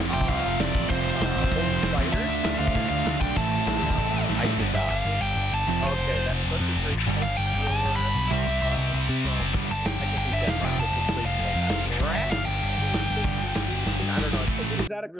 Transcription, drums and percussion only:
0.21 kick
0.29 kick, crash
0.59 snare, crash
0.75 kick
0.90 kick, crash
1.21 snare, crash
1.44 kick
1.51 kick, crash
1.82 snare, crash
1.98 kick
2.13 kick, crash
2.44 snare, crash
2.68 kick
2.75 kick, crash
3.06 snare, crash
3.21 kick
3.36 kick, crash
3.67 snare, crash
3.90 kick
3.98 kick, crash
4.29 snare
4.45 snare
9.54 kick, crash
9.85 snare, crash
10.16 crash
10.47 snare, crash
10.62 crash
10.78 crash
11.08 snare, crash
11.39 crash
11.69 snare, crash
12.00 kick, crash
12.31 snare, crash
12.63 crash
12.93 snare, crash
13.24 kick, crash
13.55 snare, crash
13.87 snare
14.17 snare
14.33 snare
14.47 kick, crash
14.79 snare, crash

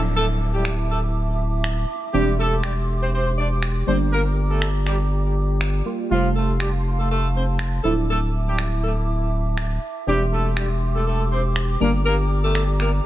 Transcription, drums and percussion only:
0.65 finger snap
1.64 finger snap
2.64 finger snap
3.63 finger snap
4.62 finger snap
4.87 finger snap
5.61 finger snap
6.60 finger snap
7.59 finger snap
8.59 finger snap
9.58 finger snap
10.57 finger snap
11.56 finger snap
12.55 finger snap
12.80 finger snap

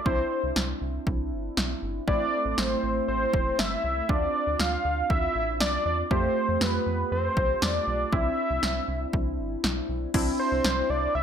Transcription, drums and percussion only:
0.06 kick
0.56 snare
1.07 kick
1.57 snare
2.08 kick
2.58 snare
3.34 kick
3.59 snare
4.09 kick
4.59 snare
5.10 kick
5.60 snare
6.11 kick
6.61 snare
7.37 kick
7.62 snare
8.13 kick
8.63 snare
9.13 kick
9.64 snare
10.14 kick, crash
10.64 snare

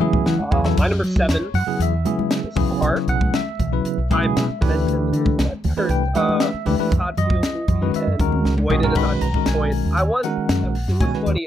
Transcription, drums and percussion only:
0.02 high conga
0.13 kick, high conga
0.26 snare, high conga
0.39 high conga
0.52 kick, low conga
0.65 snare, low conga
0.77 kick, closed hi-hat, crash
0.91 snare
1.04 closed hi-hat
1.16 kick, high conga
1.29 snare, closed hi-hat
1.54 open hi-hat, low conga
1.80 closed hi-hat
2.05 closed hi-hat, high conga
2.19 high conga
2.31 snare, closed hi-hat
2.56 kick, open hi-hat, high conga, low conga
2.82 closed hi-hat
2.95 snare
3.08 closed hi-hat
3.21 kick, high conga
3.34 snare, closed hi-hat
3.59 kick, closed hi-hat, low conga
3.85 closed hi-hat
4.11 kick, closed hi-hat, high conga
4.23 high conga
4.37 snare, closed hi-hat
4.62 kick, open hi-hat, high conga, low conga
4.88 closed hi-hat
5.13 closed hi-hat
5.25 kick, high conga
5.39 snare, closed hi-hat
5.64 open hi-hat, low conga
5.89 closed hi-hat
6.15 closed hi-hat, high conga
6.29 high conga
6.40 snare, closed hi-hat
6.66 open hi-hat, high conga, low conga
6.92 kick, closed hi-hat, low conga
7.17 closed hi-hat, low conga
7.30 kick, high conga
7.43 snare, closed hi-hat
7.68 kick, closed hi-hat, low conga
7.94 closed hi-hat
8.19 kick, closed hi-hat, high conga
8.32 high conga
8.45 snare
8.57 high tom, high conga
8.70 mid tom, high conga, low conga
8.83 floor tom
8.95 kick, crash
9.21 closed hi-hat
9.34 kick
9.46 snare, closed hi-hat
9.72 open hi-hat
9.97 closed hi-hat
10.23 closed hi-hat
10.49 snare, closed hi-hat
10.75 open hi-hat
10.88 snare
11.01 kick, closed hi-hat
11.13 snare
11.26 closed hi-hat

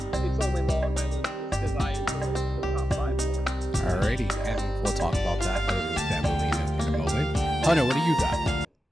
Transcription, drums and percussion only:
0.00 cabasa
0.13 cabasa, low woodblock
0.42 cabasa
0.55 cabasa
0.69 kick, cabasa
0.83 low woodblock
0.97 cabasa
1.11 cabasa
1.24 finger snap, cabasa
1.52 cabasa, low woodblock
1.66 kick, cabasa
1.80 kick, cabasa
1.94 cabasa
2.07 finger snap, cabasa
2.22 cabasa, low woodblock
2.36 cabasa
2.78 cabasa
2.91 kick, cabasa, low woodblock
3.19 cabasa
3.33 cabasa
3.47 finger snap, cabasa
3.61 cabasa
3.74 kick, cabasa
3.88 kick, cabasa
4.02 kick, cabasa
4.17 cabasa
4.30 finger snap, cabasa, low woodblock
4.33 low woodblock
4.37 low woodblock
4.40 low woodblock
4.44 cabasa, low woodblock
4.47 low woodblock
4.51 low woodblock
4.54 low woodblock
4.59 cabasa
4.86 cabasa
5.00 cabasa, low woodblock
5.13 kick, cabasa
5.42 cabasa
5.55 cabasa, low woodblock
5.69 finger snap, cabasa
5.97 cabasa
6.10 kick, cabasa
6.24 kick, cabasa, low woodblock
6.39 cabasa
6.52 finger snap, cabasa
6.67 cabasa
6.81 cabasa
6.94 low woodblock
7.09 cabasa
7.35 kick, cabasa
7.63 cabasa, low woodblock
7.78 cabasa
7.91 finger snap, cabasa
8.18 kick, cabasa
8.32 kick, cabasa, low woodblock
8.46 kick, cabasa
8.61 cabasa

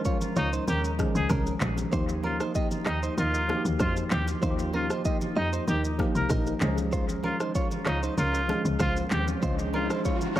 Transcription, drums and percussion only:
0.05 kick, shaker
0.21 high conga, shaker
0.36 shaker
0.53 shaker
0.68 low conga, shaker
0.85 shaker
0.99 kick, cross-stick, high conga, shaker
1.15 shaker
1.30 kick, cross-stick, high conga, low conga, shaker
1.47 shaker
1.61 clap, low conga, shaker
1.78 high conga, shaker
1.93 kick, shaker
2.09 high conga, shaker
2.24 high conga
2.40 cross-stick, shaker
2.55 kick, shaker
2.71 high conga, shaker
2.86 cross-stick, clap
3.03 shaker
3.18 low conga, shaker
3.34 shaker
3.49 cross-stick, high conga
3.65 shaker
3.80 kick, cross-stick, high conga, low conga, shaker
3.97 shaker
4.11 clap, low conga, shaker
4.28 high conga, shaker
4.43 kick, shaker
4.59 high conga, shaker
4.74 high conga
4.90 cross-stick, shaker
5.05 kick, shaker
5.21 high conga, shaker
5.53 shaker
5.68 low conga, shaker
5.85 shaker
5.99 kick, cross-stick, high conga
6.15 shaker
6.30 kick, cross-stick, high conga, low conga, shaker
6.47 shaker
6.61 clap, low conga, shaker
6.78 high conga, shaker
6.93 kick, shaker
7.09 high conga, shaker
7.24 high conga
7.40 cross-stick, shaker
7.55 kick, shaker
7.71 high conga, shaker
7.86 cross-stick, clap
8.03 shaker
8.18 low conga, shaker
8.34 shaker
8.49 cross-stick, high conga
8.65 shaker
8.79 kick, cross-stick, high conga, low conga, shaker
8.97 shaker
9.11 clap, low conga, shaker
9.28 high conga, shaker
9.43 kick, shaker
9.59 high conga, shaker
9.74 high conga
9.90 cross-stick, shaker
10.05 kick, shaker
10.21 high conga, shaker
10.36 cross-stick, shaker

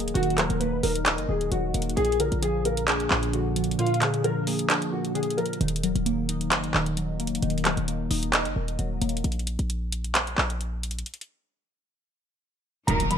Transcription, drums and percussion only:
0.00 closed hi-hat
0.08 closed hi-hat
0.15 closed hi-hat
0.23 closed hi-hat
0.30 closed hi-hat
0.38 clap, closed hi-hat
0.50 closed hi-hat
0.61 closed hi-hat
0.83 open hi-hat
0.95 closed hi-hat
1.06 clap, closed hi-hat
1.18 closed hi-hat
1.41 closed hi-hat
1.52 closed hi-hat
1.74 closed hi-hat
1.82 closed hi-hat
1.90 closed hi-hat
1.97 closed hi-hat
2.05 closed hi-hat
2.12 closed hi-hat
2.20 closed hi-hat
2.32 closed hi-hat
2.43 closed hi-hat
2.65 closed hi-hat
2.77 closed hi-hat
2.88 clap, closed hi-hat
3.00 closed hi-hat
3.11 clap
3.23 closed hi-hat
3.33 closed hi-hat
3.56 closed hi-hat
3.64 closed hi-hat
3.71 closed hi-hat
3.79 closed hi-hat
3.87 closed hi-hat
3.94 closed hi-hat
4.02 clap, closed hi-hat
4.14 closed hi-hat
4.24 closed hi-hat
4.47 open hi-hat
4.59 closed hi-hat
4.70 clap, closed hi-hat
4.82 closed hi-hat
5.05 closed hi-hat
5.15 closed hi-hat
5.23 closed hi-hat
5.30 closed hi-hat
5.38 closed hi-hat
5.46 closed hi-hat
5.53 closed hi-hat
5.61 closed hi-hat
5.68 closed hi-hat
5.76 closed hi-hat
5.83 closed hi-hat
5.96 closed hi-hat
6.06 closed hi-hat
6.29 closed hi-hat
6.41 closed hi-hat
6.52 clap, closed hi-hat
6.64 closed hi-hat
6.74 clap
6.86 closed hi-hat
6.97 closed hi-hat
7.20 closed hi-hat
7.27 closed hi-hat
7.35 closed hi-hat
7.42 closed hi-hat
7.50 closed hi-hat
7.58 closed hi-hat
7.65 clap, closed hi-hat
7.77 closed hi-hat
7.88 closed hi-hat
8.11 open hi-hat
8.23 closed hi-hat
8.33 clap, closed hi-hat
8.45 closed hi-hat
8.68 closed hi-hat
8.79 closed hi-hat
9.02 closed hi-hat
9.09 closed hi-hat
9.17 closed hi-hat
9.24 closed hi-hat
9.32 closed hi-hat
9.39 closed hi-hat
9.47 closed hi-hat
9.59 closed hi-hat
9.70 closed hi-hat
9.92 closed hi-hat
10.04 closed hi-hat
10.15 clap, closed hi-hat
10.27 closed hi-hat
10.38 clap
10.50 closed hi-hat
10.61 closed hi-hat
10.83 closed hi-hat
10.91 closed hi-hat
10.99 closed hi-hat
11.06 closed hi-hat
11.14 closed hi-hat
11.21 closed hi-hat
12.88 closed hi-hat
13.00 closed hi-hat
13.11 closed hi-hat

